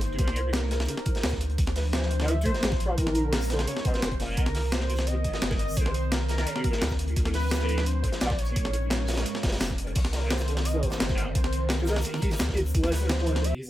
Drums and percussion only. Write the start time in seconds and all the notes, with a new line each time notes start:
0.01 closed hi-hat
0.19 kick, closed hi-hat
0.28 snare
0.36 closed hi-hat
0.53 snare, closed hi-hat
0.71 snare, closed hi-hat
0.80 snare, closed hi-hat
0.88 closed hi-hat
0.97 snare
1.06 kick, closed hi-hat
1.15 snare, closed hi-hat
1.23 snare, closed hi-hat
1.32 kick, snare
1.40 closed hi-hat
1.50 closed hi-hat
1.58 kick, closed hi-hat
1.67 snare
1.76 snare, closed hi-hat, open hi-hat
1.93 snare, closed hi-hat
2.03 snare
2.11 closed hi-hat
2.20 snare, closed hi-hat
2.28 closed hi-hat
2.45 kick, closed hi-hat
2.54 snare, closed hi-hat
2.63 snare, closed hi-hat
2.72 kick, snare
2.80 closed hi-hat
2.98 kick, closed hi-hat
3.07 snare
3.15 closed hi-hat
3.33 snare, closed hi-hat
3.50 snare, closed hi-hat
3.59 snare, closed hi-hat
3.67 closed hi-hat
3.77 snare
3.85 kick, closed hi-hat
3.94 snare, closed hi-hat
4.02 snare, closed hi-hat
4.11 kick, closed hi-hat
4.20 snare, closed hi-hat, open hi-hat
4.37 kick, closed hi-hat
4.46 snare, closed hi-hat
4.55 snare, closed hi-hat, open hi-hat
4.72 snare, closed hi-hat
4.80 snare
4.90 closed hi-hat
4.99 snare, closed hi-hat
5.07 closed hi-hat
5.24 kick, closed hi-hat
5.33 snare, closed hi-hat
5.42 snare, closed hi-hat
5.51 kick, snare
5.59 closed hi-hat
5.77 kick, closed hi-hat
5.86 snare
5.94 closed hi-hat
6.12 snare, closed hi-hat
6.28 snare, closed hi-hat
6.38 snare, closed hi-hat
6.47 closed hi-hat
6.56 snare
6.64 kick, closed hi-hat
6.73 snare, closed hi-hat
6.82 snare, closed hi-hat
6.91 kick, snare
6.99 closed hi-hat
7.08 closed hi-hat
7.16 kick, closed hi-hat
7.25 snare, closed hi-hat
7.33 snare, closed hi-hat, open hi-hat
7.51 snare, closed hi-hat
7.60 snare
7.69 closed hi-hat
7.78 snare, closed hi-hat
7.86 closed hi-hat
8.04 kick, closed hi-hat
8.12 snare, closed hi-hat
8.20 snare, closed hi-hat
8.30 kick, snare
8.38 closed hi-hat
8.56 kick, closed hi-hat
8.65 snare
8.73 closed hi-hat
8.90 snare, closed hi-hat
9.08 snare, closed hi-hat
9.13 snare, closed hi-hat
9.17 snare, closed hi-hat
9.26 closed hi-hat
9.35 snare
9.43 kick, snare, closed hi-hat
9.48 snare, closed hi-hat
9.52 snare, closed hi-hat
9.60 snare, closed hi-hat
9.70 kick, snare
9.78 closed hi-hat
9.87 closed hi-hat
9.95 kick, closed hi-hat, crash
10.05 snare, closed hi-hat
10.13 snare, closed hi-hat, open hi-hat
10.30 snare, closed hi-hat
10.40 snare
10.48 closed hi-hat
10.57 snare, closed hi-hat
10.65 closed hi-hat
10.83 kick, closed hi-hat
10.92 snare, closed hi-hat
11.00 snare, closed hi-hat
11.09 kick, snare
11.18 closed hi-hat
11.35 kick, closed hi-hat
11.44 snare
11.53 closed hi-hat
11.69 snare, closed hi-hat
11.87 snare, closed hi-hat
11.96 snare, closed hi-hat
12.04 closed hi-hat
12.14 snare
12.22 kick, closed hi-hat
12.31 snare, closed hi-hat
12.39 snare, closed hi-hat
12.49 kick, snare
12.57 closed hi-hat
12.66 closed hi-hat
12.74 kick, closed hi-hat
12.84 snare, closed hi-hat
12.92 snare, closed hi-hat, open hi-hat
13.09 snare, closed hi-hat
13.18 snare
13.26 closed hi-hat
13.35 snare, closed hi-hat
13.44 closed hi-hat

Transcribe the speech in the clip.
of doing everything that Dooku was doing. Uh, Now Dooku probably would have still been part of the plan. He just wouldn't have been a Sith. Right. He would have he would have stayed like Palpatine would have used him as a, like more of a as political still as the count. Yeah, yeah. Because that's he's it's less important that he's